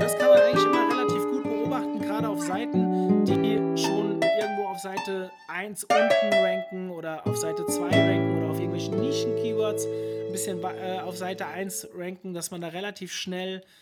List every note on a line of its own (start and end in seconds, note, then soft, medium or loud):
0.00 0.49 E3 medium
0.00 0.33 G#4 medium
0.00 0.17 D#5 medium
0.20 0.36 D5 medium
0.34 1.06 G#4 medium
0.34 0.54 C5 medium
0.53 1.04 E3 medium
0.53 1.06 D4 medium
0.53 0.73 G4 medium
0.73 0.90 E4 medium
0.90 2.51 G#4 medium
1.08 1.59 E3 medium
1.08 1.43 D4 medium
1.44 1.99 D4 medium
1.65 2.15 E3 medium
2.00 2.52 D4 medium
2.19 2.70 E3 medium
2.53 3.25 D4 medium
2.74 3.08 F#3 medium
3.09 3.27 G#3 medium
3.28 3.75 A2 medium
3.28 4.26 E3 medium
3.28 4.26 C#4 medium
3.28 4.26 E4 medium
3.28 4.26 G4 medium
3.84 4.19 A5 medium
4.22 4.38 E5 loud
4.41 4.94 G5 medium
4.97 5.50 A5 medium
5.90 6.09 E5 medium
5.90 6.08 G5 loud
6.10 6.27 C#5 medium
6.10 6.28 E5 medium
6.32 6.61 E5 loud
7.26 7.84 A#2 medium
7.26 7.86 G#4 medium
7.68 7.87 D4 medium
7.90 11.54 A2 medium
7.90 11.55 E3 medium
7.90 11.53 E5 loud
7.94 8.92 C#4 medium
7.94 8.98 E4 medium
7.94 11.62 G4 medium
8.92 11.90 A4 medium
8.98 11.93 C#5 medium